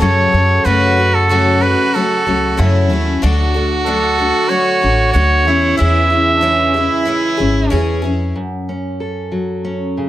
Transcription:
Already playing: C#3 F#3 A3 F#4 A4
0.00 F#2 C#3 F#3 A3 C#4 A4 C#5
0.32 F#2 F#3 A3 C#4 A4
0.64 F#2 C#3 F#3 A3 C#4 F#4 A4 B4
0.97 F#3 A3 C#4 A4
1.14 A4
1.29 F#2 C#3 F#3 A3 C#4 F#4 A4
1.61 F#3 A3 C#4 A4 B4
1.94 F#3 A3 C#4 A4
2.25 C#2 F#3 A3 C#4 A4
2.57 F#2 C#3 F#3 A3 C#4 E4 A4
2.90 D#2 F#3 A3 C#4 A4
3.22 D2 D3 F#3 A3 D4 F#4 A4
3.54 A3 D4 A4
3.85 D3 F#3 A3 D4 A4
4.18 A3 D4 A4
4.49 F#3 A3 D4 A4 C#5
4.81 A1 A3 D4 A4
5.13 D2 D3 F#3 A3 D4 A4 C#5
5.45 E2 C#3 E3 G#3 C#4 E4 G#4
5.77 E2 E3 C#4 E4 G#4 E5
6.10 C#4 E4 G#4
6.36 D4
6.41 E3 C#4 E4 G#4
6.74 C#4 E4 G#4
7.05 E3 C#4 E4 G#4
7.37 G#1 C#4 E4 G#4
7.70 E2 E3 C#4 E4 G#4
8.02 F2 C#4 E4 G#4
8.36 F#2
8.69 C#4
9.00 A4
9.32 F#3
9.65 C#4
9.97 C#3

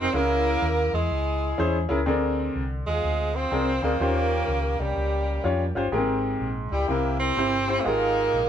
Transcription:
Already playing: C4 C5
0.13 C#2 C#3 A#3 C#4 E4 G#4 A#4
0.62 D#2
0.93 E2 G#3 E4 G#4
1.11 C#2
1.58 E2 C#4 E4 G#4 C5
1.89 C#2 C#4 E4 G#4 A#4
2.06 D2 D3 C4 D4 G#4 A#4
2.55 C2
2.86 D#2 G#3 C4 F4 G#4
3.04 D2
3.35 C4 F4 G#4 C5
3.51 C2 C4 D4 G#4 A#4
3.82 D2 A#3 C4 D4 G#4 A#4
4.00 D#2 D#3 C#4 F4 G4 A#4 C5
4.48 C#2
4.79 C2 G3 A#3 C#4 G4
4.96 C#2
5.44 F2 C#4 F4 G4 C#5
5.75 G1 C#4 F4 G4 C5
5.92 G#1 G#2 A#3 G4 G#4 A#4
5.97 C4
6.40 A#1
6.71 C#2 G3 A#3 E4 G4
6.88 C2 C3 A#3 C4 E4 G4 A#4
7.19 C4 E4 G4 C5
7.37 G1 C4 E4 G4 C5
7.68 C4 E4 G4 C5
7.80 A3
7.84 G#1 G#2 A#3 D#4 F4 G4 G#4 A#4
8.34 A#1

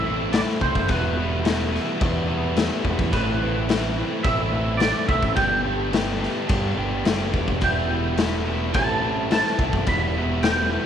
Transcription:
Already playing: A1 E5
0.05 A2 E3 A3 C4 E4
0.32 A2 E3 A3 C4 E4 D5, snare, crash
0.49 snare
0.61 C2 A2 E3 A3 C4 E4 C5, kick
0.75 F#1, kick
0.88 E1 E2 B2 E3 G3 B3 E4 B4, kick, crash
1.16 E2 B2 E3 G3 B3 E4
1.44 E2 B2 E3 G3 B3 E4, snare, crash
1.71 E2 B2 E3 G3 B3 E4, snare
1.99 E2 B2 E3 G3 B3 E4, kick, crash
2.27 E2 B2 E3 G3 B3 E4
2.55 E2 B2 E3 G3 B3 E4, snare, crash
2.84 E1 E2 B2 E3 G3 B3 E4, kick
2.99 E2, kick
3.12 A1 A2 E3 A3 C4 E4 B4, kick, crash
3.41 A2 E3 A3 C4 E4
3.69 A2 E3 A3 C4 E4, snare, crash
3.98 A2 E3 A3 C4 E4
4.23 A1 A2 E3 A3 C4 E4 E5, kick, crash
4.51 A2 E3 A3 C4 E4
4.77 A2 E3 A3 C4 D5, snare, crash
4.81 E4
5.08 C2 A2 E3 A3 C4 E4 E5, kick
5.23 A1, kick
5.35 G1 G2 D3 G3 B3 D4 G4 G5, kick, crash
5.64 G2 D3 G3 B3 D4 G4
5.92 G2 D3 G3 B3 D4 G4, snare, crash
6.19 G2 D3 G3 B3 D4 G4
6.23 snare
6.47 G2 D3 G3 B3 D4 G4, kick, crash
6.77 G1 G2 D3 G3 B3 D4 G4
7.05 F#1 G2 D3 G3 B3 D4 G4, snare, crash
7.32 E1 G2 D3 G3 B3 D4 G4, kick
7.48 kick
7.61 E1 E2 B2 E3 G3 B3 E4 G5, kick, crash
7.89 E2 B2 E3 G3 B3 E4
8.17 E2 B2 E3 G3 B3 E4, snare, crash
8.45 E2 B2 E3 G3 B3 E4
8.73 A1 A2 E3 A3 C4 E4 A5, kick, crash
9.01 A2 E3 A3 C4 E4
9.30 A2 E3 A3 C4 E4 A5, snare, crash
9.46 snare
9.59 C2 A2 E3 A3 C4 E4, kick
9.73 F#1, kick
9.86 E1 E2 B2 E3 G3 B3 E4 B5, kick, crash
10.16 E2 B2 E3 G3 B3 E4
10.43 E2 B2 E3 G3 B3 E4 G5, snare, crash
10.71 E2 B2 E3 G3 B3 E4

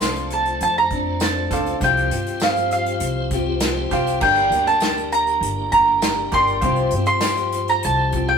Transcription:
Already playing: C2 A3 D4 F4 A4 C5 D5 F5 C6
0.00 F3 C4, snare, closed hi-hat, tambourine
0.04 D4 A4
0.16 closed hi-hat
0.30 A5, closed hi-hat
0.45 closed hi-hat
0.61 F2 A5, closed hi-hat
0.78 A#5
0.91 C4 D4, kick, closed hi-hat
1.20 F3 C4 D4 A4 A5, snare, closed hi-hat, tambourine
1.50 C#2 C4 D4 A4 C5 D5 F5, kick, snare, closed hi-hat
1.66 closed hi-hat
1.80 C2 C3 F3 C4 F4 G4 C5 F5 G5, kick, closed hi-hat
1.97 closed hi-hat
2.10 G2 C4 F4 G4, closed hi-hat
2.27 closed hi-hat
2.40 F3 C4 F4 F5, snare, closed hi-hat, tambourine
2.44 G4
2.56 closed hi-hat
2.71 F5, closed hi-hat
2.86 closed hi-hat
3.00 C2, closed hi-hat
3.31 F4 G4, kick, closed hi-hat
3.35 C4
3.60 F3 C4 F4 G4, snare, closed hi-hat, tambourine
3.91 C2 C4 F4 G4 C5 F5 G5, kick, snare, closed hi-hat
4.07 closed hi-hat
4.21 G1 G2 D3 G3 A#3 D4 G4 A#4 D5 G5, kick, crash
4.25 A#3 G4
4.36 closed hi-hat
4.50 D2 G4, closed hi-hat
4.55 G3 A#3 D4
4.67 A5, closed hi-hat
4.80 G3, snare, closed hi-hat, tambourine
4.85 A#3 D4 G4
4.97 closed hi-hat
5.12 A#5, closed hi-hat
5.27 closed hi-hat
5.41 G1, closed hi-hat
5.72 A#3 D4 G4 A#5, kick, closed hi-hat
5.76 G3
6.02 G3 A#3 D4 G4, snare, closed hi-hat, tambourine
6.32 G1 G4 A#4 D5 G5 C6, kick, snare, closed hi-hat
6.36 G3 A#3 D4
6.47 closed hi-hat
6.61 C2 C3 F3 C4 F4 G4 C5 F5 G5, kick, closed hi-hat
6.76 closed hi-hat
6.91 G2, closed hi-hat
6.95 C4 F4 G4
7.06 C6, closed hi-hat
7.21 F3 C4, snare, closed hi-hat, tambourine
7.25 F4 G4
7.37 closed hi-hat
7.52 closed hi-hat
7.68 A#5, closed hi-hat
7.83 C2 A5, closed hi-hat
8.12 C4 F4 G4, kick, closed hi-hat
8.29 G5

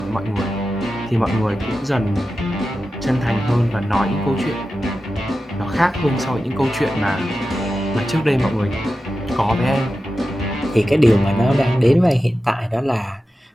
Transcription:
Already playing: G1 G2
0.13 G1 G2
0.26 muted picked electric bass stroke, muted overdriven electric guitar stroke
0.37 G1 G2, kick, snare, crash
0.81 A#1 A#2, snare, crash
1.05 muted overdriven electric guitar stroke, muted picked electric bass stroke
1.15 G1 G2
1.26 G1 G2, kick, snare, crash
1.38 muted picked electric bass stroke, muted overdriven electric guitar stroke
1.49 G1 G2
1.60 A1 A2, kick
1.71 muted overdriven electric guitar stroke, muted picked electric bass stroke, snare, crash
1.96 G1 G2
2.07 G1 G2
2.15 muted picked electric bass stroke, muted overdriven electric guitar stroke, kick, snare, crash
2.29 muted picked electric bass stroke, muted overdriven electric guitar stroke
2.38 F2 F3, kick
2.50 G1 G2
2.59 C2 C3, snare, crash
2.72 G1 G2
2.84 muted overdriven electric guitar stroke, muted picked electric bass stroke
2.94 G1 G2
3.03 snare, crash
3.16 G1 G2
3.27 G1 G2, kick
3.38 D2 D3
3.48 G1 G2, snare, crash
3.71 G1 G2
3.83 muted picked electric bass stroke, muted overdriven electric guitar stroke
3.92 G1 G2, kick, snare, crash
4.38 A#1 A#2, snare, crash
4.61 muted overdriven electric guitar stroke, muted picked electric bass stroke
4.71 G1 G2
4.83 G1 G2, kick, snare, crash
4.94 muted overdriven electric guitar stroke, muted picked electric bass stroke
5.05 G1 G2
5.16 A1 A2, kick
5.28 muted overdriven electric guitar stroke, muted picked electric bass stroke, snare, crash
5.51 G1 G2
5.64 G1 G2
5.72 muted picked electric bass stroke, muted overdriven electric guitar stroke, kick, snare, crash
5.85 muted overdriven electric guitar stroke, muted picked electric bass stroke
5.94 F2 F3, kick
6.07 G1 G2
6.16 C3, snare, crash
6.21 C2
6.29 G1 G2
6.39 muted overdriven electric guitar stroke, muted picked electric bass stroke
6.51 G1 G2
6.62 A1 A2, snare
6.85 snare
6.95 D2 D3
7.05 D#2 D#3, snare
7.17 F2 F3, snare
7.28 A#1 A#2, snare
7.40 snare
7.50 G1 G2, kick, snare, crash
7.94 A#1 A#2, snare, crash
8.18 muted overdriven electric guitar stroke, muted picked electric bass stroke
8.28 G1 G2
8.39 G1 G2, kick, snare, crash
8.50 muted overdriven electric guitar stroke, muted picked electric bass stroke
8.60 G1 G2
8.72 A1 A2, kick
8.84 muted overdriven electric guitar stroke, muted picked electric bass stroke, snare, crash
9.06 G1 G2
9.17 G1 G2
9.28 muted picked electric bass stroke, muted overdriven electric guitar stroke, kick, snare, crash
9.41 muted overdriven electric guitar stroke, muted picked electric bass stroke
9.50 F2 F3, kick
9.62 G1 G2
9.72 C2 C3, snare, crash
9.84 G1 G2
9.95 muted picked electric bass stroke, muted overdriven electric guitar stroke
10.05 G1 G2
10.17 snare, crash
10.28 G1 G2
10.40 G1 G2, kick
10.51 D2 D3
10.60 G1 G2, snare, crash
10.83 G1 G2
10.95 muted picked electric bass stroke, muted overdriven electric guitar stroke
11.06 G1 G2, kick, snare, crash
11.50 A#1 A#2, snare, crash
11.72 muted picked electric bass stroke, muted overdriven electric guitar stroke
11.84 G1 G2

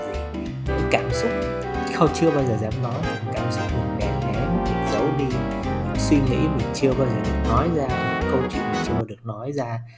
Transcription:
Already playing: B3 F4 A4 D5
0.01 muted upright bass stroke
0.13 D2, kick, hi-hat pedal, ride
0.33 G3 B3 D4 E4, ride
0.45 C2, kick, ride
0.66 E3 B3 D4 G4, kick, ride
0.77 B1 G3 B3 D4 E4, hi-hat pedal
0.98 ride
1.10 D2 G3 D4 E4 B4, kick, ride
1.29 G3 B3 D4 E4, ride
1.42 B1, kick, hi-hat pedal, ride
1.62 C#3 B3 F#4 G4, ride
1.74 D#2 G3 B3 C#4 B4 C#5 D#5 F#5 G5, kick, ride
2.06 E2, kick, hi-hat pedal, ride
2.27 B4 C#5 D#5 G5, ride
2.39 F#2, kick, ride
2.70 G2 C#3 G3 B3 F#4, kick, hi-hat pedal, ride
2.82 snare
2.91 snare, ride
3.03 G#2 D#3 A#3 C4 G#4 A#4 C5 G5, kick, ride
3.25 D#3 A#3 C4 G4
3.36 G2 A#3 C4 D#4 F4, kick, hi-hat pedal, ride
3.56 G#4 A#4 C5 G5, ride
3.68 D#2 G3 A#3 C4 D#4, kick, ride
4.00 C2 D#3 G3 G#3 A#3 C4 D#4 G4, kick, hi-hat pedal, ride
4.21 G3 A#3 C#4 F4, ride
4.33 G1 F3 A#3 C#4 G4 A#4 C#5 F5, kick, ride
4.54 G3 A#3 C#4 F4 G4
4.65 A#1, kick, hi-hat pedal, ride
4.86 A#3 C4 C#4 E4 G4 A#4 C5 C#5 E5, ride
4.98 C2, kick, ride
5.19 ride
5.30 G1 G3 A#3 C#4 E4, kick, hi-hat pedal, ride
5.51 ride
5.62 F1 D#3 G#3 C4 G4, kick, ride
5.84 G#3 C4 D#4 F4
5.94 G#1 G3 G#3 C4 D#4, kick, hi-hat pedal, ride
6.15 ride
6.26 C2 D#3 G3 G#3 C4, kick, ride
6.58 D#2 C3 D#3 G3 A#3, kick, hi-hat pedal, ride
6.78 F3 G#3 B3 D4, muted upright bass stroke
6.91 B1 F#3 A3 C4 D#4, kick, ride
7.11 muted upright bass stroke
7.24 C#2, kick, hi-hat pedal, ride
7.44 A3 B3 C4 D#4 F#4 A4 B4 C5 D#5, snare, ride
7.56 D#2, kick, ride
7.88 F2 D#3 A3 C4 F#4, kick, hi-hat pedal, ride
8.21 E2 F#3 B3 D#4 A#4, kick, ride
8.41 F#3 B3 D#4 G#4
8.53 D#2 D#3 G#3 B3 F#4, kick, hi-hat pedal, ride
8.73 E3 G#3 B3 D#4 F#4 G#4 D#5 E5 F#5, ride
8.85 E2 F#3 G#3 B3 E4, kick, ride

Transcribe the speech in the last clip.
gì? Những cảm xúc không chưa bao giờ dám nói những cảm xúc mình đè nén mình giấu đi những suy nghĩ mình chưa bao giờ được nói ra những câu chuyện mình chưa bao giờ được nói ra